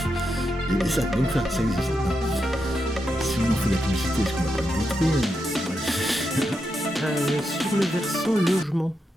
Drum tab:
HH |----------------|----------------|----------------|xxo-xxoxxxoxxxox|
SD |-------r--r--r--|-------r---r----|-------r--r--r--|o--o--o-o--o----|
BD |----------------|----------------|----------------|o---o---o---o---|

HH |xxo-xxoxxxoxxxox|
SD |o--o--o-o-----o-|
BD |o---o---o---o---|